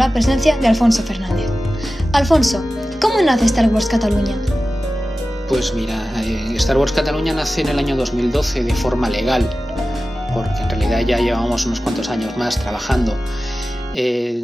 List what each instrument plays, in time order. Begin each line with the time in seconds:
Already playing: fm bass G1, upright piano C3 A#3 E4 G4 C5, tonewheel organ E3 A#3 D4
0.23 fm bass F1, tonewheel organ F3 A#3 C#4 F4, upright piano A#3 C#4 F4 C#5, kick, snare
0.61 snare
0.95 snare
1.28 fm bass F1, tonewheel organ D#3 A3 C4, upright piano F#3 D#4 F4 C5, mid tom
1.36 upright piano A3
1.48 mid tom
1.65 mid tom
1.83 snare
2.00 fm bass A1, floor tom
2.17 floor tom
2.34 fm bass A#1, upright piano C#3 G#3, tonewheel organ C#3 A#3 G#4 C5, kick, closed hi-hat
2.38 upright piano C4 A#4
2.71 closed hi-hat
2.75 upright piano D#5
3.06 upright piano C#5, closed hi-hat
3.36 upright piano B4
3.40 fm bass G#1, snare, closed hi-hat
3.45 upright piano C5
3.76 upright piano A#4, closed hi-hat
4.11 fm bass F1, upright piano C#3 G#3 C4, kick, closed hi-hat
4.15 upright piano C5
4.47 fm bass G1, upright piano D#3 F3 B3 D5, tonewheel organ G3 D#4 F4 B4, kick, closed hi-hat
4.83 upright piano C#5, closed hi-hat
5.18 upright piano B4, closed hi-hat
5.48 upright piano C#5
5.53 fm bass F1, upright piano B4, snare, closed hi-hat
5.89 closed hi-hat
6.23 fm bass E1, closed hi-hat
6.58 fm bass F#1, upright piano D#3 F#3 A#3 C5, tonewheel organ F#3 C4 D#4 A#4, kick, closed hi-hat
6.95 upright piano A#4, closed hi-hat
7.13 upright piano G#4
7.30 upright piano F#4, closed hi-hat
7.65 fm bass F1, upright piano F4, snare, closed hi-hat
8.00 closed hi-hat
8.35 fm bass F#1, kick, closed hi-hat
8.69 fm bass F1, upright piano D#3 A#3 C4 A#4, tonewheel organ F3 C4 D#4 G#4, kick, closed hi-hat
8.77 tonewheel organ A#4
9.06 upright piano C5, closed hi-hat
9.25 upright piano C#5
9.41 upright piano D#5, kick, closed hi-hat
9.69 upright piano E5
9.75 fm bass F1, tonewheel organ F#3 D#4 F4 A4, upright piano F#3 A3 D#4 F5, snare
9.94 snare
10.15 upright piano F#5
10.29 upright piano F5, mid tom
10.45 fm bass F#1, mid tom
10.50 upright piano F#5
10.64 floor tom
10.79 fm bass G#1, upright piano F#3 A#3 C4, tonewheel organ G#3 B3 F#4 A#4, kick, closed hi-hat
10.84 tonewheel organ C4, upright piano G#5
11.17 upright piano A#5, closed hi-hat
11.52 closed hi-hat
11.85 fm bass A#1, tonewheel organ G#3 B3 D4 A#4, upright piano G#3 B3, snare, closed hi-hat
11.90 upright piano D4
12.22 closed hi-hat
12.56 fm bass F1, kick, closed hi-hat
12.91 fm bass F#1, upright piano F#3 G#3 C#4 F4, tonewheel organ F#3 C#4 F4 G#4, kick, closed hi-hat
13.26 closed hi-hat
13.62 closed hi-hat